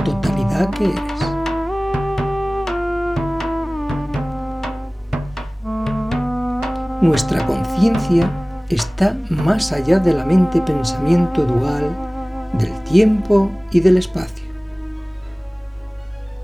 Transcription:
0.00 0.20 G3 medium
0.24 0.73 G3 medium
0.24 darbuka dum loud
0.24 frame drum medium
0.37 darbuka ka soft
0.61 darbuka ka soft
0.72 1.23 D4 medium
0.72 darbuka tek soft
0.72 frame drum medium
0.85 darbuka ka medium
0.97 darbuka tek medium
1.09 darbuka ka medium
1.21 1.72 E4 medium
1.21 darbuka dum medium
1.21 frame drum medium
1.34 darbuka ka soft
1.46 darbuka tek medium
1.46 frame drum medium
1.70 2.18 G4 loud
1.94 darbuka dum medium
1.94 frame drum medium
2.18 2.69 G4 medium
2.18 darbuka dum medium
2.18 frame drum medium
2.67 3.19 F4 medium
2.67 darbuka tek medium
2.67 frame drum medium
3.16 3.42 E4 medium
3.16 darbuka dum medium
3.16 frame drum medium
3.29 darbuka ka soft
3.40 3.68 E4 medium
3.40 darbuka tek medium
3.40 frame drum medium
3.67 4.07 D4 medium
3.89 darbuka dum medium
3.89 frame drum medium
4.08 4.17 D4 medium
4.14 4.89 C4 medium
4.14 darbuka dum medium
4.14 frame drum medium
4.39 darbuka ka soft
4.51 darbuka ka soft
4.63 darbuka tek medium
4.63 frame drum medium
5.13 darbuka dum medium
5.13 frame drum medium
5.25 darbuka ka soft
5.37 darbuka tek medium
5.37 frame drum medium
5.62 6.13 A3 medium
5.87 darbuka dum medium
6.11 6.64 B3 medium
6.11 darbuka dum loud
6.11 frame drum medium
6.37 darbuka ka soft
6.50 darbuka ka soft
6.62 6.88 C4 medium
6.62 darbuka tek medium
6.62 frame drum medium
6.88 8.75 C4 loud
7.14 frame drum medium
7.14 darbuka dum medium
7.40 darbuka tek medium
7.40 frame drum medium
7.67 darbuka ka soft
7.95 darbuka dum medium
7.95 frame drum medium
8.22 frame drum medium
8.22 darbuka dum loud
8.36 darbuka ka soft
8.51 darbuka ka soft
8.79 darbuka tek medium
8.79 frame drum medium
9.24 darbuka ka soft
9.38 13.66 C4 medium
9.38 darbuka dum medium
9.38 frame drum medium

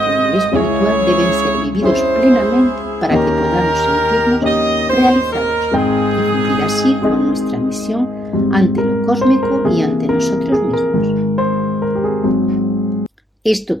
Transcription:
0.00 0.49 G#1 medium
0.00 0.49 G#2 medium
0.00 0.40 A3 medium
0.00 0.41 C4 medium
0.00 0.41 F#4 medium
0.00 0.50 F#4 medium
0.00 0.42 G#4 medium
0.00 0.50 C5 medium
0.00 0.54 D#5 loud
0.52 3.09 C#2 medium
0.52 3.09 C#3 medium
0.52 1.71 G#3 medium
0.52 1.71 C#4 medium
0.52 1.72 E4 medium
0.52 1.72 G#4 medium
0.56 1.68 E4 medium
0.56 1.68 G#4 medium
0.56 1.68 C#5 loud
1.81 3.00 G#3 medium
1.81 3.01 C#4 medium
1.81 3.01 E4 medium
1.81 3.02 G#4 medium
1.85 3.10 E4 medium
1.85 3.10 G#4 medium
1.85 2.82 C5 loud
3.10 5.69 D#2 medium
3.10 5.69 D#3 medium
3.10 4.30 A#3 medium
3.10 4.31 C#4 medium
3.10 4.31 D#4 medium
3.10 4.32 G4 medium
3.15 4.40 C#4 medium
3.15 4.40 G4 medium
3.15 4.40 A#4 loud
4.41 5.61 A#3 medium
4.41 5.61 C#4 medium
4.41 5.61 D#4 medium
4.41 5.62 G4 medium
4.46 4.88 D#5 loud
4.89 5.28 C5 medium
5.33 5.75 A#4 medium
5.71 8.30 G#1 medium
5.71 8.30 G#2 medium
5.71 6.91 G#3 medium
5.71 6.91 C4 medium
5.71 6.92 D#4 medium
5.71 7.44 D#4 medium
5.71 6.92 G5 medium
5.76 7.44 C4 medium
5.76 7.49 G#4 medium
7.02 8.21 G#3 medium
7.02 8.22 C4 medium
7.02 8.23 D#4 medium
7.02 8.23 G#4 medium
8.33 9.60 G#2 soft
8.33 9.60 G3 soft
8.33 9.61 C4 medium
8.78 9.23 A#4 medium
9.21 9.41 C5 medium
9.43 9.48 A#4 medium
9.64 10.91 C3 soft
9.64 10.91 E3 soft
9.64 10.92 A#3 medium
9.64 10.09 G#4 medium
10.09 10.53 A#4 medium
10.52 10.74 G#4 medium
10.73 11.41 A#4 medium
10.94 12.21 G#2 medium
10.94 12.21 D#3 soft
10.94 12.22 G#3 medium
11.38 11.83 C5 medium
11.82 11.87 A#4 medium
11.95 12.03 G4 soft
12.04 12.87 G#4 medium
12.24 13.06 G#2 medium
12.24 13.06 F#3 soft
12.24 13.06 C4 medium

